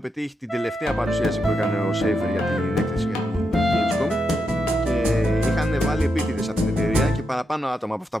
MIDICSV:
0, 0, Header, 1, 7, 480
1, 0, Start_track
1, 0, Key_signature, 0, "minor"
1, 0, Tempo, 379987
1, 1096, Time_signature, 4, 2, 24, 8
1, 10344, End_track
2, 0, Start_track
2, 0, Title_t, "Clarinet"
2, 0, Program_c, 0, 71
2, 627, Note_on_c, 0, 76, 82
2, 1098, Note_on_c, 0, 72, 76
2, 1117, Note_off_c, 0, 76, 0
2, 1338, Note_off_c, 0, 72, 0
2, 1349, Note_on_c, 0, 74, 85
2, 1790, Note_off_c, 0, 74, 0
2, 1827, Note_on_c, 0, 76, 92
2, 2492, Note_off_c, 0, 76, 0
2, 2548, Note_on_c, 0, 74, 82
2, 3027, Note_on_c, 0, 72, 94
2, 3046, Note_off_c, 0, 74, 0
2, 3263, Note_on_c, 0, 69, 78
2, 3282, Note_off_c, 0, 72, 0
2, 4220, Note_off_c, 0, 69, 0
2, 4468, Note_on_c, 0, 77, 103
2, 4945, Note_on_c, 0, 74, 99
2, 4964, Note_off_c, 0, 77, 0
2, 5174, Note_off_c, 0, 74, 0
2, 5182, Note_on_c, 0, 76, 90
2, 5625, Note_off_c, 0, 76, 0
2, 5664, Note_on_c, 0, 76, 89
2, 6106, Note_off_c, 0, 76, 0
2, 6137, Note_on_c, 0, 74, 82
2, 6582, Note_off_c, 0, 74, 0
2, 6621, Note_on_c, 0, 72, 78
2, 8246, Note_off_c, 0, 72, 0
2, 8789, Note_on_c, 0, 69, 72
2, 9005, Note_off_c, 0, 69, 0
2, 10344, End_track
3, 0, Start_track
3, 0, Title_t, "Grand piano"
3, 0, Program_c, 1, 0
3, 1334, Note_on_c, 1, 57, 62
3, 1337, Note_on_c, 1, 69, 60
3, 1341, Note_on_c, 1, 72, 64
3, 1729, Note_off_c, 1, 57, 0
3, 1731, Note_off_c, 1, 69, 0
3, 1733, Note_off_c, 1, 72, 0
3, 1819, Note_on_c, 1, 52, 70
3, 1823, Note_on_c, 1, 64, 68
3, 1826, Note_on_c, 1, 76, 70
3, 2016, Note_off_c, 1, 52, 0
3, 2018, Note_off_c, 1, 64, 0
3, 2019, Note_off_c, 1, 76, 0
3, 2054, Note_on_c, 1, 52, 66
3, 2060, Note_on_c, 1, 64, 66
3, 2060, Note_on_c, 1, 76, 62
3, 2253, Note_off_c, 1, 52, 0
3, 2256, Note_off_c, 1, 64, 0
3, 2256, Note_off_c, 1, 76, 0
3, 2305, Note_on_c, 1, 52, 66
3, 2310, Note_on_c, 1, 64, 58
3, 2313, Note_on_c, 1, 76, 61
3, 2696, Note_off_c, 1, 52, 0
3, 2699, Note_off_c, 1, 64, 0
3, 2700, Note_off_c, 1, 76, 0
3, 2782, Note_on_c, 1, 53, 66
3, 2787, Note_on_c, 1, 65, 73
3, 2791, Note_on_c, 1, 77, 66
3, 2977, Note_off_c, 1, 53, 0
3, 2980, Note_off_c, 1, 65, 0
3, 2983, Note_off_c, 1, 77, 0
3, 3024, Note_on_c, 1, 53, 64
3, 3027, Note_on_c, 1, 65, 72
3, 3033, Note_on_c, 1, 77, 72
3, 3415, Note_off_c, 1, 53, 0
3, 3417, Note_off_c, 1, 65, 0
3, 3420, Note_off_c, 1, 77, 0
3, 3500, Note_on_c, 1, 57, 58
3, 3503, Note_on_c, 1, 69, 55
3, 3507, Note_on_c, 1, 72, 59
3, 3893, Note_off_c, 1, 57, 0
3, 3894, Note_off_c, 1, 69, 0
3, 3896, Note_off_c, 1, 72, 0
3, 3982, Note_on_c, 1, 57, 67
3, 3985, Note_on_c, 1, 69, 57
3, 3988, Note_on_c, 1, 72, 56
3, 4177, Note_off_c, 1, 57, 0
3, 4178, Note_off_c, 1, 69, 0
3, 4180, Note_off_c, 1, 72, 0
3, 4222, Note_on_c, 1, 57, 57
3, 4227, Note_on_c, 1, 69, 56
3, 4229, Note_on_c, 1, 72, 49
3, 4613, Note_off_c, 1, 57, 0
3, 4616, Note_off_c, 1, 69, 0
3, 4617, Note_off_c, 1, 72, 0
3, 4698, Note_on_c, 1, 52, 67
3, 4702, Note_on_c, 1, 64, 69
3, 4708, Note_on_c, 1, 76, 75
3, 5091, Note_off_c, 1, 52, 0
3, 5093, Note_off_c, 1, 64, 0
3, 5096, Note_off_c, 1, 76, 0
3, 5181, Note_on_c, 1, 56, 60
3, 5185, Note_on_c, 1, 68, 61
3, 5189, Note_on_c, 1, 71, 68
3, 5572, Note_off_c, 1, 56, 0
3, 5574, Note_off_c, 1, 68, 0
3, 5577, Note_off_c, 1, 71, 0
3, 5657, Note_on_c, 1, 52, 72
3, 5664, Note_on_c, 1, 64, 72
3, 5666, Note_on_c, 1, 76, 73
3, 5853, Note_off_c, 1, 52, 0
3, 5857, Note_off_c, 1, 64, 0
3, 5858, Note_off_c, 1, 76, 0
3, 5906, Note_on_c, 1, 52, 69
3, 5911, Note_on_c, 1, 64, 72
3, 5914, Note_on_c, 1, 76, 73
3, 6098, Note_off_c, 1, 52, 0
3, 6101, Note_off_c, 1, 64, 0
3, 6103, Note_off_c, 1, 76, 0
3, 6142, Note_on_c, 1, 52, 58
3, 6142, Note_on_c, 1, 64, 64
3, 6150, Note_on_c, 1, 76, 64
3, 6532, Note_off_c, 1, 52, 0
3, 6532, Note_off_c, 1, 64, 0
3, 6537, Note_off_c, 1, 76, 0
3, 6617, Note_on_c, 1, 52, 72
3, 6621, Note_on_c, 1, 64, 70
3, 6628, Note_on_c, 1, 76, 68
3, 6813, Note_off_c, 1, 52, 0
3, 6815, Note_off_c, 1, 64, 0
3, 6819, Note_off_c, 1, 76, 0
3, 6856, Note_on_c, 1, 52, 78
3, 6862, Note_on_c, 1, 64, 70
3, 6865, Note_on_c, 1, 76, 70
3, 7248, Note_off_c, 1, 52, 0
3, 7252, Note_off_c, 1, 64, 0
3, 7253, Note_off_c, 1, 76, 0
3, 7342, Note_on_c, 1, 57, 58
3, 7344, Note_on_c, 1, 69, 59
3, 7351, Note_on_c, 1, 72, 62
3, 7732, Note_off_c, 1, 57, 0
3, 7733, Note_off_c, 1, 69, 0
3, 7737, Note_off_c, 1, 72, 0
3, 7819, Note_on_c, 1, 57, 56
3, 7822, Note_on_c, 1, 69, 57
3, 7825, Note_on_c, 1, 72, 57
3, 8013, Note_off_c, 1, 57, 0
3, 8015, Note_off_c, 1, 69, 0
3, 8017, Note_off_c, 1, 72, 0
3, 8052, Note_on_c, 1, 57, 58
3, 8054, Note_on_c, 1, 69, 51
3, 8060, Note_on_c, 1, 72, 52
3, 8446, Note_off_c, 1, 57, 0
3, 8447, Note_off_c, 1, 69, 0
3, 8450, Note_off_c, 1, 72, 0
3, 8536, Note_on_c, 1, 52, 68
3, 8543, Note_on_c, 1, 64, 67
3, 8547, Note_on_c, 1, 76, 68
3, 8731, Note_off_c, 1, 52, 0
3, 8735, Note_off_c, 1, 64, 0
3, 8738, Note_off_c, 1, 76, 0
3, 8768, Note_on_c, 1, 57, 75
3, 8771, Note_on_c, 1, 64, 72
3, 8774, Note_on_c, 1, 69, 76
3, 8777, Note_on_c, 1, 76, 73
3, 8778, Note_on_c, 1, 72, 75
3, 8780, Note_on_c, 1, 81, 81
3, 8993, Note_off_c, 1, 57, 0
3, 8995, Note_off_c, 1, 64, 0
3, 8997, Note_off_c, 1, 69, 0
3, 8998, Note_off_c, 1, 76, 0
3, 8999, Note_off_c, 1, 72, 0
3, 9000, Note_off_c, 1, 81, 0
3, 10344, End_track
4, 0, Start_track
4, 0, Title_t, "Nylon-string guitar"
4, 0, Program_c, 2, 24
4, 1080, Note_on_c, 2, 52, 61
4, 1089, Note_on_c, 2, 57, 57
4, 1095, Note_on_c, 2, 60, 57
4, 1103, Note_on_c, 2, 64, 54
4, 1788, Note_off_c, 2, 64, 0
4, 1800, Note_off_c, 2, 52, 0
4, 1804, Note_on_c, 2, 64, 54
4, 1807, Note_off_c, 2, 60, 0
4, 1812, Note_on_c, 2, 60, 44
4, 1818, Note_off_c, 2, 57, 0
4, 1823, Note_on_c, 2, 57, 39
4, 2041, Note_off_c, 2, 64, 0
4, 2046, Note_off_c, 2, 60, 0
4, 2051, Note_off_c, 2, 57, 0
4, 2296, Note_on_c, 2, 64, 36
4, 2311, Note_on_c, 2, 60, 35
4, 2317, Note_on_c, 2, 57, 31
4, 2527, Note_off_c, 2, 64, 0
4, 2528, Note_off_c, 2, 57, 0
4, 2529, Note_on_c, 2, 52, 62
4, 2535, Note_off_c, 2, 60, 0
4, 2543, Note_on_c, 2, 57, 68
4, 2548, Note_on_c, 2, 60, 65
4, 2555, Note_on_c, 2, 64, 75
4, 2764, Note_off_c, 2, 52, 0
4, 2765, Note_off_c, 2, 64, 0
4, 2771, Note_off_c, 2, 57, 0
4, 2773, Note_off_c, 2, 60, 0
4, 2781, Note_on_c, 2, 64, 45
4, 2791, Note_on_c, 2, 60, 38
4, 2803, Note_on_c, 2, 57, 35
4, 3010, Note_off_c, 2, 64, 0
4, 3015, Note_off_c, 2, 60, 0
4, 3017, Note_off_c, 2, 57, 0
4, 3018, Note_on_c, 2, 48, 60
4, 3026, Note_on_c, 2, 53, 58
4, 3032, Note_on_c, 2, 57, 60
4, 3038, Note_on_c, 2, 65, 61
4, 3040, Note_on_c, 2, 60, 61
4, 3723, Note_off_c, 2, 65, 0
4, 3728, Note_off_c, 2, 48, 0
4, 3732, Note_off_c, 2, 53, 0
4, 3732, Note_off_c, 2, 60, 0
4, 3735, Note_off_c, 2, 57, 0
4, 3738, Note_on_c, 2, 65, 48
4, 3747, Note_on_c, 2, 60, 48
4, 3762, Note_on_c, 2, 57, 33
4, 3967, Note_off_c, 2, 57, 0
4, 3968, Note_off_c, 2, 65, 0
4, 3973, Note_off_c, 2, 60, 0
4, 4218, Note_on_c, 2, 65, 39
4, 4228, Note_on_c, 2, 60, 39
4, 4238, Note_on_c, 2, 57, 37
4, 4446, Note_off_c, 2, 57, 0
4, 4447, Note_off_c, 2, 60, 0
4, 4448, Note_off_c, 2, 65, 0
4, 4449, Note_on_c, 2, 48, 65
4, 4453, Note_on_c, 2, 53, 66
4, 4461, Note_on_c, 2, 57, 75
4, 4462, Note_on_c, 2, 60, 77
4, 4467, Note_on_c, 2, 65, 67
4, 4673, Note_off_c, 2, 65, 0
4, 4683, Note_off_c, 2, 48, 0
4, 4685, Note_off_c, 2, 53, 0
4, 4688, Note_on_c, 2, 65, 48
4, 4689, Note_off_c, 2, 57, 0
4, 4690, Note_off_c, 2, 60, 0
4, 4706, Note_on_c, 2, 60, 42
4, 4713, Note_on_c, 2, 57, 36
4, 4922, Note_off_c, 2, 65, 0
4, 4931, Note_off_c, 2, 60, 0
4, 4935, Note_off_c, 2, 57, 0
4, 4935, Note_on_c, 2, 47, 58
4, 4935, Note_on_c, 2, 52, 64
4, 4944, Note_on_c, 2, 56, 60
4, 4951, Note_on_c, 2, 64, 65
4, 4952, Note_on_c, 2, 59, 66
4, 5645, Note_off_c, 2, 47, 0
4, 5650, Note_off_c, 2, 56, 0
4, 5650, Note_off_c, 2, 64, 0
4, 5654, Note_off_c, 2, 59, 0
4, 5655, Note_on_c, 2, 64, 42
4, 5667, Note_on_c, 2, 59, 46
4, 5674, Note_on_c, 2, 56, 37
4, 5885, Note_off_c, 2, 56, 0
4, 5885, Note_off_c, 2, 64, 0
4, 5891, Note_off_c, 2, 59, 0
4, 5893, Note_off_c, 2, 52, 0
4, 6128, Note_on_c, 2, 64, 42
4, 6139, Note_on_c, 2, 59, 39
4, 6149, Note_on_c, 2, 56, 34
4, 6361, Note_off_c, 2, 64, 0
4, 6366, Note_off_c, 2, 56, 0
4, 6366, Note_on_c, 2, 47, 69
4, 6367, Note_off_c, 2, 59, 0
4, 6374, Note_on_c, 2, 52, 66
4, 6381, Note_on_c, 2, 56, 73
4, 6384, Note_on_c, 2, 59, 76
4, 6392, Note_on_c, 2, 64, 80
4, 6600, Note_off_c, 2, 47, 0
4, 6604, Note_off_c, 2, 52, 0
4, 6607, Note_off_c, 2, 64, 0
4, 6608, Note_off_c, 2, 56, 0
4, 6609, Note_off_c, 2, 59, 0
4, 6622, Note_on_c, 2, 64, 44
4, 6629, Note_on_c, 2, 59, 40
4, 6636, Note_on_c, 2, 56, 36
4, 6848, Note_off_c, 2, 64, 0
4, 6852, Note_off_c, 2, 59, 0
4, 6855, Note_off_c, 2, 56, 0
4, 6856, Note_on_c, 2, 52, 59
4, 6865, Note_on_c, 2, 57, 67
4, 6868, Note_on_c, 2, 60, 64
4, 6880, Note_on_c, 2, 64, 65
4, 7565, Note_off_c, 2, 52, 0
4, 7569, Note_off_c, 2, 57, 0
4, 7570, Note_off_c, 2, 60, 0
4, 7573, Note_off_c, 2, 64, 0
4, 7588, Note_on_c, 2, 64, 49
4, 7598, Note_on_c, 2, 60, 43
4, 7609, Note_on_c, 2, 57, 38
4, 7811, Note_off_c, 2, 64, 0
4, 7816, Note_off_c, 2, 60, 0
4, 7821, Note_off_c, 2, 57, 0
4, 8069, Note_on_c, 2, 64, 37
4, 8080, Note_on_c, 2, 60, 34
4, 8090, Note_on_c, 2, 57, 31
4, 8291, Note_off_c, 2, 64, 0
4, 8297, Note_off_c, 2, 57, 0
4, 8297, Note_off_c, 2, 60, 0
4, 8300, Note_on_c, 2, 52, 62
4, 8312, Note_on_c, 2, 57, 61
4, 8316, Note_on_c, 2, 60, 67
4, 8323, Note_on_c, 2, 64, 63
4, 8527, Note_off_c, 2, 52, 0
4, 8529, Note_off_c, 2, 64, 0
4, 8532, Note_off_c, 2, 57, 0
4, 8535, Note_off_c, 2, 60, 0
4, 8544, Note_on_c, 2, 64, 43
4, 8554, Note_on_c, 2, 60, 40
4, 8561, Note_on_c, 2, 57, 37
4, 8769, Note_off_c, 2, 64, 0
4, 8774, Note_off_c, 2, 60, 0
4, 8777, Note_off_c, 2, 57, 0
4, 8784, Note_on_c, 2, 45, 63
4, 8792, Note_on_c, 2, 52, 69
4, 8792, Note_on_c, 2, 57, 65
4, 8803, Note_on_c, 2, 64, 72
4, 8804, Note_on_c, 2, 60, 64
4, 8970, Note_off_c, 2, 45, 0
4, 8974, Note_off_c, 2, 52, 0
4, 8974, Note_off_c, 2, 57, 0
4, 8980, Note_off_c, 2, 60, 0
4, 8980, Note_off_c, 2, 64, 0
4, 10344, End_track
5, 0, Start_track
5, 0, Title_t, "Upright bass"
5, 0, Program_c, 3, 32
5, 1092, Note_on_c, 3, 33, 80
5, 1765, Note_off_c, 3, 33, 0
5, 1812, Note_on_c, 3, 45, 85
5, 2485, Note_off_c, 3, 45, 0
5, 2533, Note_on_c, 3, 41, 74
5, 3661, Note_off_c, 3, 41, 0
5, 3738, Note_on_c, 3, 45, 81
5, 4184, Note_off_c, 3, 45, 0
5, 4222, Note_on_c, 3, 41, 70
5, 4443, Note_off_c, 3, 41, 0
5, 4455, Note_on_c, 3, 40, 82
5, 5580, Note_off_c, 3, 40, 0
5, 5655, Note_on_c, 3, 35, 83
5, 6324, Note_off_c, 3, 35, 0
5, 6378, Note_on_c, 3, 33, 80
5, 7500, Note_off_c, 3, 33, 0
5, 7570, Note_on_c, 3, 40, 84
5, 8017, Note_off_c, 3, 40, 0
5, 8053, Note_on_c, 3, 35, 55
5, 8276, Note_off_c, 3, 35, 0
5, 8291, Note_on_c, 3, 33, 80
5, 8716, Note_off_c, 3, 33, 0
5, 8761, Note_on_c, 3, 33, 80
5, 8990, Note_off_c, 3, 33, 0
5, 10344, End_track
6, 0, Start_track
6, 0, Title_t, "Muted nylon-string guitar strokes"
6, 2062, Note_on_c, 9, 29, 49
6, 2188, Note_off_c, 9, 29, 0
6, 3980, Note_on_c, 9, 29, 49
6, 4106, Note_off_c, 9, 29, 0
6, 5893, Note_on_c, 9, 29, 49
6, 6019, Note_off_c, 9, 29, 0
6, 7834, Note_on_c, 9, 29, 54
6, 7960, Note_off_c, 9, 29, 0
6, 10344, End_track
7, 0, Start_track
7, 0, Title_t, "Drums"
7, 1097, Note_on_c, 9, 60, 59
7, 1100, Note_on_c, 9, 63, 32
7, 1223, Note_off_c, 9, 60, 0
7, 1226, Note_off_c, 9, 63, 0
7, 1335, Note_on_c, 9, 60, 30
7, 1335, Note_on_c, 9, 63, 25
7, 1461, Note_off_c, 9, 63, 0
7, 1462, Note_off_c, 9, 60, 0
7, 1572, Note_on_c, 9, 63, 83
7, 1579, Note_on_c, 9, 60, 58
7, 1699, Note_off_c, 9, 63, 0
7, 1705, Note_off_c, 9, 60, 0
7, 1810, Note_on_c, 9, 63, 35
7, 1818, Note_on_c, 9, 60, 29
7, 1937, Note_off_c, 9, 63, 0
7, 1944, Note_off_c, 9, 60, 0
7, 2051, Note_on_c, 9, 63, 30
7, 2062, Note_on_c, 9, 60, 53
7, 2177, Note_off_c, 9, 63, 0
7, 2188, Note_off_c, 9, 60, 0
7, 2296, Note_on_c, 9, 63, 26
7, 2298, Note_on_c, 9, 60, 30
7, 2422, Note_off_c, 9, 63, 0
7, 2425, Note_off_c, 9, 60, 0
7, 2539, Note_on_c, 9, 63, 31
7, 2542, Note_on_c, 9, 60, 30
7, 2542, Note_on_c, 9, 61, 73
7, 2666, Note_off_c, 9, 63, 0
7, 2668, Note_off_c, 9, 60, 0
7, 2668, Note_off_c, 9, 61, 0
7, 2779, Note_on_c, 9, 63, 27
7, 2905, Note_off_c, 9, 63, 0
7, 3021, Note_on_c, 9, 60, 58
7, 3023, Note_on_c, 9, 63, 27
7, 3147, Note_off_c, 9, 60, 0
7, 3150, Note_off_c, 9, 63, 0
7, 3262, Note_on_c, 9, 60, 28
7, 3270, Note_on_c, 9, 63, 28
7, 3389, Note_off_c, 9, 60, 0
7, 3396, Note_off_c, 9, 63, 0
7, 3498, Note_on_c, 9, 60, 53
7, 3506, Note_on_c, 9, 63, 85
7, 3624, Note_off_c, 9, 60, 0
7, 3632, Note_off_c, 9, 63, 0
7, 3743, Note_on_c, 9, 60, 27
7, 3748, Note_on_c, 9, 63, 34
7, 3869, Note_off_c, 9, 60, 0
7, 3875, Note_off_c, 9, 63, 0
7, 3982, Note_on_c, 9, 60, 65
7, 3989, Note_on_c, 9, 63, 31
7, 4108, Note_off_c, 9, 60, 0
7, 4116, Note_off_c, 9, 63, 0
7, 4225, Note_on_c, 9, 63, 29
7, 4226, Note_on_c, 9, 60, 27
7, 4351, Note_off_c, 9, 63, 0
7, 4353, Note_off_c, 9, 60, 0
7, 4463, Note_on_c, 9, 60, 31
7, 4463, Note_on_c, 9, 61, 78
7, 4469, Note_on_c, 9, 63, 78
7, 4589, Note_off_c, 9, 60, 0
7, 4589, Note_off_c, 9, 61, 0
7, 4595, Note_off_c, 9, 63, 0
7, 4704, Note_on_c, 9, 63, 64
7, 4831, Note_off_c, 9, 63, 0
7, 4936, Note_on_c, 9, 60, 53
7, 4944, Note_on_c, 9, 70, 56
7, 4945, Note_on_c, 9, 63, 30
7, 5063, Note_off_c, 9, 60, 0
7, 5071, Note_off_c, 9, 70, 0
7, 5072, Note_off_c, 9, 63, 0
7, 5178, Note_on_c, 9, 60, 31
7, 5186, Note_on_c, 9, 70, 26
7, 5188, Note_on_c, 9, 63, 26
7, 5305, Note_off_c, 9, 60, 0
7, 5313, Note_off_c, 9, 70, 0
7, 5314, Note_off_c, 9, 63, 0
7, 5420, Note_on_c, 9, 60, 51
7, 5424, Note_on_c, 9, 70, 64
7, 5426, Note_on_c, 9, 63, 92
7, 5546, Note_off_c, 9, 60, 0
7, 5550, Note_off_c, 9, 70, 0
7, 5552, Note_off_c, 9, 63, 0
7, 5661, Note_on_c, 9, 60, 31
7, 5663, Note_on_c, 9, 70, 28
7, 5668, Note_on_c, 9, 63, 32
7, 5787, Note_off_c, 9, 60, 0
7, 5789, Note_off_c, 9, 70, 0
7, 5794, Note_off_c, 9, 63, 0
7, 5902, Note_on_c, 9, 60, 58
7, 5908, Note_on_c, 9, 63, 31
7, 5908, Note_on_c, 9, 70, 66
7, 6028, Note_off_c, 9, 60, 0
7, 6034, Note_off_c, 9, 63, 0
7, 6034, Note_off_c, 9, 70, 0
7, 6141, Note_on_c, 9, 70, 27
7, 6142, Note_on_c, 9, 60, 31
7, 6148, Note_on_c, 9, 63, 31
7, 6267, Note_off_c, 9, 70, 0
7, 6268, Note_off_c, 9, 60, 0
7, 6274, Note_off_c, 9, 63, 0
7, 6380, Note_on_c, 9, 60, 34
7, 6380, Note_on_c, 9, 61, 74
7, 6381, Note_on_c, 9, 70, 65
7, 6388, Note_on_c, 9, 63, 31
7, 6506, Note_off_c, 9, 60, 0
7, 6506, Note_off_c, 9, 61, 0
7, 6508, Note_off_c, 9, 70, 0
7, 6514, Note_off_c, 9, 63, 0
7, 6619, Note_on_c, 9, 70, 26
7, 6628, Note_on_c, 9, 63, 28
7, 6745, Note_off_c, 9, 70, 0
7, 6754, Note_off_c, 9, 63, 0
7, 6853, Note_on_c, 9, 70, 64
7, 6861, Note_on_c, 9, 60, 52
7, 6872, Note_on_c, 9, 63, 33
7, 6979, Note_off_c, 9, 70, 0
7, 6987, Note_off_c, 9, 60, 0
7, 6998, Note_off_c, 9, 63, 0
7, 7096, Note_on_c, 9, 70, 28
7, 7099, Note_on_c, 9, 60, 28
7, 7104, Note_on_c, 9, 63, 27
7, 7222, Note_off_c, 9, 70, 0
7, 7225, Note_off_c, 9, 60, 0
7, 7231, Note_off_c, 9, 63, 0
7, 7337, Note_on_c, 9, 70, 59
7, 7339, Note_on_c, 9, 60, 60
7, 7345, Note_on_c, 9, 63, 84
7, 7463, Note_off_c, 9, 70, 0
7, 7465, Note_off_c, 9, 60, 0
7, 7471, Note_off_c, 9, 63, 0
7, 7578, Note_on_c, 9, 60, 29
7, 7581, Note_on_c, 9, 70, 28
7, 7588, Note_on_c, 9, 63, 34
7, 7705, Note_off_c, 9, 60, 0
7, 7707, Note_off_c, 9, 70, 0
7, 7714, Note_off_c, 9, 63, 0
7, 7815, Note_on_c, 9, 60, 59
7, 7816, Note_on_c, 9, 70, 60
7, 7824, Note_on_c, 9, 63, 33
7, 7942, Note_off_c, 9, 60, 0
7, 7943, Note_off_c, 9, 70, 0
7, 7951, Note_off_c, 9, 63, 0
7, 8056, Note_on_c, 9, 60, 28
7, 8060, Note_on_c, 9, 70, 28
7, 8068, Note_on_c, 9, 63, 29
7, 8183, Note_off_c, 9, 60, 0
7, 8186, Note_off_c, 9, 70, 0
7, 8194, Note_off_c, 9, 63, 0
7, 8302, Note_on_c, 9, 60, 30
7, 8302, Note_on_c, 9, 61, 78
7, 8302, Note_on_c, 9, 70, 54
7, 8309, Note_on_c, 9, 63, 74
7, 8428, Note_off_c, 9, 60, 0
7, 8428, Note_off_c, 9, 61, 0
7, 8428, Note_off_c, 9, 70, 0
7, 8436, Note_off_c, 9, 63, 0
7, 8548, Note_on_c, 9, 63, 67
7, 8548, Note_on_c, 9, 70, 27
7, 8674, Note_off_c, 9, 63, 0
7, 8674, Note_off_c, 9, 70, 0
7, 8779, Note_on_c, 9, 61, 86
7, 8783, Note_on_c, 9, 70, 92
7, 8787, Note_on_c, 9, 64, 86
7, 8906, Note_off_c, 9, 61, 0
7, 8909, Note_off_c, 9, 70, 0
7, 8914, Note_off_c, 9, 64, 0
7, 10344, End_track
0, 0, End_of_file